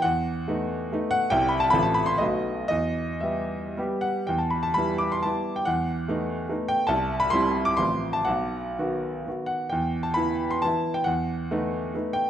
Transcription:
X:1
M:3/4
L:1/16
Q:1/4=132
K:Em
V:1 name="Grand piano"
f8 z2 f2 | g2 b a b a b c' ^d4 | ^d4 e6 f2 | g a b a b2 d' c' a3 g |
f8 z2 g2 | a3 b c'3 d' c'3 a | f8 z2 f2 | g3 a b3 c' a3 g |
f8 z2 g2 |]
V:2 name="Grand piano"
E,,4 [A,B,^D]4 [A,B,D]4 | [C,,G,CE]4 [A,,,A,C=F]4 [B,,,A,B,^F]4 | E,,4 [G,B,G]4 [G,B,G]4 | E,,4 [G,B,E]4 [G,B,E]4 |
E,,4 [A,B,^D]4 [A,B,D]4 | C,,4 [G,CE]4 [A,,,=F,C=F]4 | B,,,4 [^D,B,F]4 [D,B,F]4 | E,,4 [E,B,E]4 [E,B,E]4 |
E,,4 [A,B,^D]4 [A,B,D]4 |]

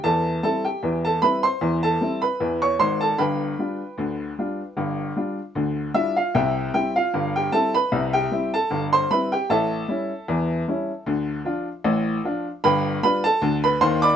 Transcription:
X:1
M:2/4
L:1/16
Q:"Swing 16ths" 1/4=76
K:C
V:1 name="Upright piano"
[Aa]2 [Aa] [Gg]2 [Aa] [Bb] [cc']- | [cc'] [Aa]2 [Bb]2 [_d_d'] [cc'] [Aa] | [Bgb]8- | [Bgb]6 [Ee] [Ff] |
[Geg]2 [Gg] [Ff]2 [Gg] [Aa] [Bb]- | [Bb] [Gg]2 [Aa]2 [cc'] [Bb] [Gg] | [Aea]8- | [Aea]6 z2 |
[Bgb]2 [Bb] [Aa]2 [Bb] [cc'] [dbd'] |]
V:2 name="Upright piano" clef=bass
[E,,E,]2 [G,CE]2 [E,,E,]2 [G,CE]2 | [E,,E,]2 [G,CE]2 [E,,E,]2 [_A,,,_A,,]2 | [G,,,G,,]2 [G,DF]2 [D,,D,]2 [G,DF]2 | [G,,,G,,]2 [G,DF]2 [D,,D,]2 [G,DF]2 |
[C,,C,]2 [G,CE]2 [G,,,G,,]2 [G,CE]2 | [C,,C,]2 [G,CE]2 [G,,,G,,]2 [G,CE]2 | [A,,,A,,]2 [G,^CE]2 [E,,E,]2 [G,CE]2 | [D,,D,]2 [F,DF]2 [A,,,A,,]2 [F,DF]2 |
[G,,,G,,]2 [G,DF]2 [D,,D,]2 [_E,,_E,]2 |]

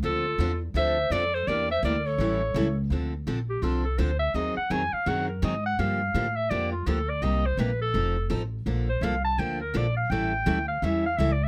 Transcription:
X:1
M:4/4
L:1/16
Q:"Swing" 1/4=167
K:Dm
V:1 name="Clarinet"
A6 z2 e4 d2 c2 | d2 e2 d2 ^c8 z2 | z6 G2 F2 A2 c2 e2 | ^d2 ^f2 ^g2 ^e2 f2 B2 d2 f2 |
f6 e2 d2 F2 A2 d2 | _e2 c2 =B2 A6 z4 | z2 c2 f2 a2 g2 B2 d2 f2 | g6 f2 e2 f2 (3e2 d2 e2 |]
V:2 name="Pan flute"
F6 z2 c4 A2 A2 | B2 c2 B2 A8 z2 | z16 | z16 |
z16 | z16 | z16 | z16 |]
V:3 name="Steel-string acoustic guitar"
[D,F,CDA]2 z2 [D,F,CDA] z3 [D,F,CDA]2 z2 [D,F,CDA] z3 | [E,B,DG]2 z2 [E,B,DG] z3 [E,G,^CEA]2 z2 [E,G,CEA] z3 | [D,F,CDA]2 z2 [D,F,CDA] z3 [D,F,CDA]2 z2 [D,F,CDA] z3 | [^D,^F,^B,^D^G]2 z2 [D,F,B,DG] z3 [D,F,B,DG]2 z2 [D,F,B,DG] z3 |
[D,F,B,DG]2 z2 [D,F,B,DG] z3 [D,F,B,DG]2 z2 [D,F,B,DG] z3 | [C,G,B,_EG]2 z2 [C,G,B,EG] z3 [F,CEA]2 z2 [F,CEA] z3 | [D,F,B,DA]2 z2 [D,F,B,DA] z3 [D,F,B,DA]2 z2 [D,F,B,DA] z3 | [E,G,^CEA]2 z2 [E,G,CEA] z3 [E,G,CEA]2 z2 [E,G,CEA] z3 |]
V:4 name="Upright bass" clef=bass
D,,4 E,,4 D,,4 F,,4 | E,,4 D,,4 A,,,4 ^C,,4 | D,,4 B,,,4 C,,4 D,,4 | ^D,,2 z2 ^E,,2 z2 ^F,,4 ^G,,4 |
G,,4 A,,4 F,,4 D,,4 | C,,4 B,,,4 F,,,4 A,,,4 | B,,,4 C,,4 D,,4 B,,,4 | A,,,4 D,,4 E,,4 ^C,,4 |]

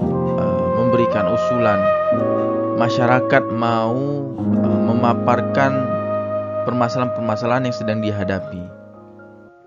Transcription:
X:1
M:4/4
L:1/8
Q:"Swing" 1/4=48
K:Ab
V:1 name="Trumpet"
c2 e2 ^c3 z | e8 |]
V:2 name="Grand piano"
[F,,C,B,EG]4 [=A,,=A,=B,^C^FG]4 | [A,,A,B,CF]8 |]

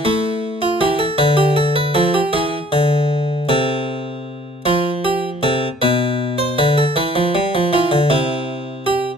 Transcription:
X:1
M:6/8
L:1/16
Q:3/8=52
K:Am
V:1 name="Harpsichord"
E3 F G A B G A B A G | ^G6 A6 | F2 G2 A2 B3 c B A | B4 F2 E4 G2 |]
V:2 name="Harpsichord" clef=bass
A,4 E,2 D,4 F,2 | E,2 D,4 C,6 | F,4 C,2 B,,4 D,2 | E, F, G, F, E, D, C,6 |]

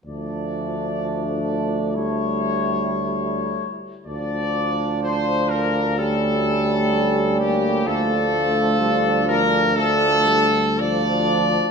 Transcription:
X:1
M:4/4
L:1/8
Q:1/4=63
K:Dm
V:1 name="Trumpet section"
d4 ^c3 z | d2 c B A3 G | A3 B A2 d2 |]
V:2 name="Flugelhorn"
D4 E3 z | D4 ^C4 | D4 D z D2 |]
V:3 name="Trombone" clef=bass
F,4 G,3 z | z4 A,2 G, B, | A,2 G, F, A, G, F,2 |]
V:4 name="Euphonium" clef=bass
A,6- A, z | F,4 G,4 | F,4 F, z F,2 |]
V:5 name="Tuba" clef=bass
D,,6- D,, z | D,,8 | D,,8 |]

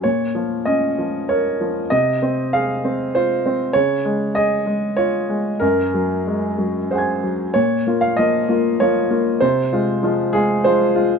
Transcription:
X:1
M:3/4
L:1/16
Q:1/4=97
K:Bbm
V:1 name="Grand piano"
d4 e4 d4 | e4 f4 c4 | d4 e4 d4 | B8 [cgaa']4 |
d3 f e4 d4 | c6 A2 c4 |]
V:2 name="Grand piano"
B,,2 F,2 D2 F,2 B2 F,2 | C,2 C2 A2 C2 F2 C2 | D,2 A,2 A2 A,2 F2 A,2 | G,,2 G,2 A,2 G,2 A2 G,2 |
B,,2 [B,F]2 [F,B,F]2 [B,F]2 [F,B,F]2 [B,F]2 | C,2 [A,F]2 [F,A,F]2 [A,F]2 [F,A,F]2 [A,F]2 |]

